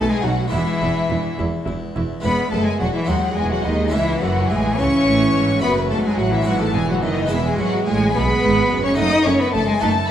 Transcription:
Already playing: B2 A3 B3 D#4
0.09 G#3 G#4 G#5
0.22 B1 B2 F#3 D#4 F#4 F#5
0.48 G#3 B3 E4 E5
0.52 E1 E2 E3 E4
0.81 E1 E2 E4
1.09 E1 E2 E4
1.38 E1 E2 E4
1.66 E1 E2 E4
1.96 E1 E2 E4
2.20 E1 E2 G#3 B3 E4 B4 B5
2.25 E2 B3
2.51 F#1 F#2 A3 A4 A5
2.65 G#3 G#4 G#5
2.80 E1 E2 F#3 F#4 F#5
2.94 E3 E4 E5
3.05 D#2 F#3 G#3 C4 D#4 F#5
3.09 D#2 G#3 F#4
3.36 E1 E2 G#3 G#4 G#5
3.51 F#3 F#4 F#5
3.64 D#2 D#3 D#4 D#5
3.88 G#3 C#4 E4 E5
3.93 C#2 E3 E4
4.20 F#1 F#2 F#3 F#4 F#5
4.49 A1 A2 G#3 G#4 G#5
4.77 C#2 C#3 E3 C#4 C#5 C#6
5.07 A1 A2
5.35 G#1 G#2
5.59 F#2 A3 C#4 F#4 B5
5.63 F#1 F#2 F#3 B3 B4
5.90 G#1 G#2 A3 A4 A5
6.04 G#3 G#4 G#5
6.18 A1 A2 F#3 F#4 F#5
6.32 E3 E4 E5
6.41 G#3 B3 E4
6.46 G#1 G#2 E3 F#3 F#4 F#5
6.60 A3 A4 A5
6.74 E1 E2 G#3 G#4 G#5
6.88 F#3 F#4 F#5
7.02 F#1 F#2 D#3 D#4 D#5
7.26 B3 E4 G#4
7.30 E1 E2 E3 G#3 E4 E5
7.44 G#3 G#4 G#5
7.58 G#1 G#2 F#3 F#4 F#5
7.86 A1 A2 G#3 G#4 G#5
8.14 B1 B2 G#3 B3 B4 B5
8.43 G#1 G#2
8.70 F#1 F#2
8.84 C#4 C#5 C#6
8.94 A3 C#4 D#4 F#4 D#5 D#6
8.98 F#1 F#2
9.25 F#1 F#2 A3 C#4 C#5 C#6
9.39 B3 B4 B5
9.52 F#1 F#2 A3 A4 A5
9.67 G#3 G#4 G#5
9.78 A3 D#4 F#4 A4 A5
9.82 F#1 F#2 A3

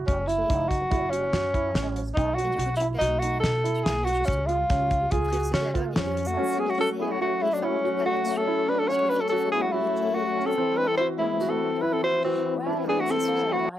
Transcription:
Already playing: F#4
0.07 F#1 C#4, kick, closed hi-hat
0.27 E4, closed hi-hat
0.49 F#1 D#4, kick, closed hi-hat
0.68 F#4, kick, closed hi-hat
0.91 F#1 E4, kick, closed hi-hat
1.10 C#4 F#4, closed hi-hat
1.33 F#2 F#4, snare, closed hi-hat
1.54 E4, kick, closed hi-hat
1.74 A1 C#4, snare, closed hi-hat
1.96 closed hi-hat
2.14 B1 D#4, kick, closed hi-hat
2.34 F#4
2.38 closed hi-hat
2.58 B1 F#4, closed hi-hat
2.76 E4, closed hi-hat
2.98 B1 D#4 F#4, closed hi-hat
3.19 D#4 F#4, closed hi-hat
3.40 B2 A4, snare, closed hi-hat
3.64 E4, closed hi-hat
3.84 B1 G#4, snare, closed hi-hat
4.04 F#4, closed hi-hat
4.25 C#2 C#4, kick, closed hi-hat
4.46 F4, closed hi-hat
4.70 C#2 C#4, kick, snare, closed hi-hat
4.91 kick, closed hi-hat
5.11 C#2 F4 G#4, kick, closed hi-hat
5.32 F#4, closed hi-hat
5.53 C#3 C#4 F#4, snare, closed hi-hat
5.74 F4, kick, closed hi-hat
5.95 F2 F3 C#4, snare, closed hi-hat
6.17 closed hi-hat
6.27 A3 F#4
6.37 F#3 A3 C#4 F#4
6.57 B3 G#4
6.68 A3 F#4
6.78 C#4 F#4 A4
7.00 B3 E4 G#4
7.09 A3 F#4
7.21 A3 F#4
7.42 G#3 E4
7.52 F#3 D4
7.62 F#3 C#4 E4
7.84 F#4
8.05 A3 F#4
8.37 C#4 A4
8.47 E4
8.68 D4 B4
8.79 C#4 A4
8.88 C#4 F#4 C#5
9.09 D4 B4
9.20 C#4 A4
9.29 C#4 F#4 A4
9.52 B3 E4 G#4
9.61 F#4
9.66 A3
9.72 A3 E4 F#4
10.14 A3 F#4
10.37 C#4
10.45 C4 A4
10.57 E3 C4 E4
10.77 D4 B4
10.87 C4 A4
10.97 E4 F#4 C5
11.18 G#3 E4
11.41 F#4
11.50 C4 A4
11.81 E4 B4
11.93 C4 A4
12.03 E4 F#4 C5
12.24 E3 C4 F#4
12.66 E4
12.88 B3 D4 G#4
13.00 A3 F#4
13.09 C4 A4
13.51 A3 E4 F#4

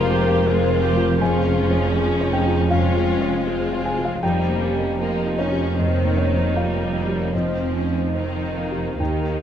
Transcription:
Already playing: F1 F2 C3 F3 G#3 A#3 F4 G#4 A#4 C5 F5 A#5
0.09 G4
0.21 F4 C5
0.47 G#3 C4 F4 G#4 C5
0.71 G#4 C5
0.83 G4
0.96 F4
1.21 F2 F3 C#4 F4 G#4 G#5
1.46 G#3
1.71 F4 C#5
1.94 C#4 G#4 C#6
2.21 G#4 C#5
2.32 D#4 G#4 G5
2.46 F4
2.70 F2 F3 G#3 C#4 F4 F5
2.96 G#3
3.21 F4 C#5
3.46 C4 F4 G#4 F5
3.72 G#4 F5
3.83 G#4 G#5
3.98 F4
4.04 F4 F5
4.22 F1 F2 F3 G3 A#3 D#4 G4 G5
4.49 A#3 F4
4.60 C#4
4.75 A#3 D#5
4.99 F3 A#3 D#4 G4 A#4
5.26 D#5
5.38 C#4 C#5
5.52 A#3 G4
5.76 F2 D#3 F3 C4 D#4 D#5
6.04 A#3 F4
6.17 C#4 C#5
6.30 A#3 D#5
6.37 D#4 D#5
6.55 G3 A#3 F4 G4 A#4 F5
6.82 D#5
6.94 A#3
7.08 A#3 G4
7.32 F2 F3 C4 D#4 D#5
7.60 C4 F4
7.73 C#4
7.87 C4 D#5
8.14 D#3 C4 D#4 G4 C5
8.43 D#5
8.57 A#3
8.71 C4 G4
8.99 D#2 D#3 A#3 D#4 G4 G5
9.29 A#3 D#4

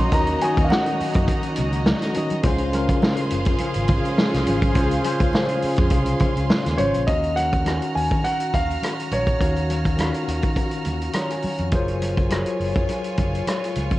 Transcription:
Already playing: D#3 F#3 A#3 C#4 D#4 F#4 D#5 A#5 C6
0.11 D#2 D#3 C#4 F#4 A#4 D#5 A#5, kick, closed hi-hat
0.26 closed hi-hat
0.40 D#3 C#4 F#4 D#5 G#5, closed hi-hat, muted conga
0.57 D#2, kick, closed hi-hat
0.64 F5
0.70 F#5, snare, high conga
0.86 closed hi-hat
1.00 muted fingered electric bass stroke, open hi-hat
1.14 F#2, kick, closed hi-hat
1.28 kick, closed hi-hat, muted conga
1.43 closed hi-hat
1.56 C#2, closed hi-hat, muted conga, low conga
1.73 closed hi-hat
1.86 snare, high conga
2.02 snare, closed hi-hat
2.14 D#3 C#4 F#4 D#5, closed hi-hat, high conga
2.30 closed hi-hat, high conga
2.42 C#2 C#3 F3 G#3 C#4 F4 G#4 C5 F5 C6, kick, closed hi-hat
2.58 closed hi-hat
2.72 C#3 C#4 F4 A#4, closed hi-hat, muted conga
2.89 kick, closed hi-hat
3.02 snare, high conga
3.17 closed hi-hat
3.30 F#1, closed hi-hat
3.45 kick, closed hi-hat
3.58 C#4 F4 G#4, muted fingered electric bass stroke, closed hi-hat, muted conga
3.74 G#1, closed hi-hat
3.88 kick, closed hi-hat, muted conga, low conga
4.05 closed hi-hat
4.18 snare, high conga
4.34 C2, snare, closed hi-hat
4.45 G#1 C#3 C#4 F4 C5, closed hi-hat, high conga
4.62 kick, closed hi-hat, high conga
4.74 C#2 C#3 C#4 F4 C5, kick, closed hi-hat
4.91 closed hi-hat
5.03 C#3 C#4 F4 C5, closed hi-hat, muted conga
5.20 C#2, kick, closed hi-hat
5.33 C5, snare, high conga
5.49 closed hi-hat
5.62 muted fingered electric bass stroke, open hi-hat
5.76 F2, kick, closed hi-hat
5.90 C2, kick, closed hi-hat, muted conga
6.06 closed hi-hat
6.19 kick, closed hi-hat, muted conga, low conga
6.37 C#2, closed hi-hat
6.50 snare, high conga
6.66 D#2, snare, closed hi-hat
6.77 G#1 C#3 C#4 F4 C5 C#5, closed hi-hat, high conga
6.94 A#1, closed hi-hat
7.05 D#2 D#3 C#4 F#4 D#5 F5 A#5 F6, kick, closed hi-hat
7.24 closed hi-hat
7.36 A#4 F#5, closed hi-hat, muted conga
7.53 kick, closed hi-hat
7.64 D#3 C#4 F#4 G#5, cross-stick, closed hi-hat, high conga
7.82 closed hi-hat
7.95 D#2 G#5, open hi-hat
8.11 D#3, kick, closed hi-hat
8.24 F#5, closed hi-hat, muted conga
8.40 closed hi-hat
8.54 D#2 F5, kick, closed hi-hat, muted conga, low conga
8.71 closed hi-hat
8.83 cross-stick, closed hi-hat, high conga
9.00 closed hi-hat
9.11 A#1 C#5, closed hi-hat, high conga
9.27 kick, closed hi-hat
9.39 D#2 D#3 C#4 F#4, kick, closed hi-hat
9.43 F5
9.56 closed hi-hat
9.70 closed hi-hat, muted conga
9.85 kick, closed hi-hat
9.96 D#3 C#4 F4 F5, cross-stick, closed hi-hat, high conga
10.05 F#4
10.14 closed hi-hat
10.28 D#2, closed hi-hat
10.42 D#3, kick, closed hi-hat
10.56 kick, closed hi-hat, muted conga
10.71 closed hi-hat
10.85 D#2, closed hi-hat, muted conga, low conga
11.02 closed hi-hat
11.13 C#5 A#5, cross-stick, closed hi-hat, high conga
11.30 G#5, cross-stick, closed hi-hat
11.42 muted fingered electric bass stroke, open hi-hat, high conga
11.58 F2, closed hi-hat
11.71 F#1 F#3 F4 G#4 A#4 C#5 G#5, kick, closed hi-hat
11.75 C5
11.88 closed hi-hat
12.02 closed hi-hat, muted conga
12.17 kick, closed hi-hat
12.29 F#3 F4 G#4 A#4 C#5, cross-stick, closed hi-hat, high conga
12.46 closed hi-hat
12.60 F#1, open hi-hat
12.75 F#2, kick, closed hi-hat
12.88 closed hi-hat, muted conga
13.04 closed hi-hat
13.17 F#1, kick, closed hi-hat, muted conga, low conga
13.35 closed hi-hat
13.47 cross-stick, closed hi-hat, high conga
13.64 cross-stick, closed hi-hat
13.75 C#2, closed hi-hat, high conga
13.91 kick, closed hi-hat

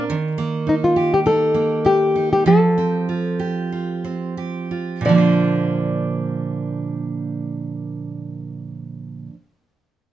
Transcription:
Already playing: C4 D4 A#4
0.10 D#3
0.38 A#3
0.67 D#4
0.84 F4
0.96 G4
1.14 G4
1.26 D#4 A4
1.54 A#3
1.85 G4
2.16 D#4
2.33 G4
2.46 F3 A4
2.78 C4
3.09 F4
3.39 G4
3.72 F4
4.04 C4
4.37 G4
4.71 F4
5.01 A#2
5.05 D3 F3 D5
5.12 A#3 D4
5.18 C5

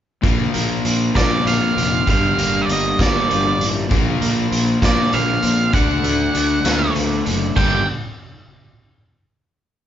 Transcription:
0.22 A#1 A#2 F3 A#3, kick, closed hi-hat
0.54 A#1 A#3, closed hi-hat
0.85 A#1 C4, closed hi-hat
1.15 A#1 A#3 D5, kick, snare, closed hi-hat
1.45 A#1 D3 F5, closed hi-hat
1.77 F1 C4, closed hi-hat
2.06 G1 G2 D3 G3 F5, kick, closed hi-hat
2.38 G1 A#3, closed hi-hat
2.62 D5
2.69 G1 D#5, closed hi-hat
2.99 G1 A#3 D5, kick, snare, closed hi-hat
3.29 G1 F3, closed hi-hat
3.59 A1 D4, closed hi-hat
3.89 A#1 A#2 F3 A#3, kick, closed hi-hat
4.21 A#1 A#3, closed hi-hat
4.52 A#1 C4, closed hi-hat
4.82 A#1 A#3 D5, kick, snare, closed hi-hat
5.13 A#1 D3 F5, closed hi-hat
5.42 A#1 C4, closed hi-hat
5.73 D2 D3 A3 D4 F#5, kick, closed hi-hat
6.04 D2 A3, closed hi-hat
6.33 D2 D4, closed hi-hat
6.64 D2 A3, snare, closed hi-hat
6.95 D2 D3, closed hi-hat
7.26 F#1 D4, closed hi-hat
7.55 G1 G2 D3 F3 G3 A#3 D4 G4 G5, kick, crash

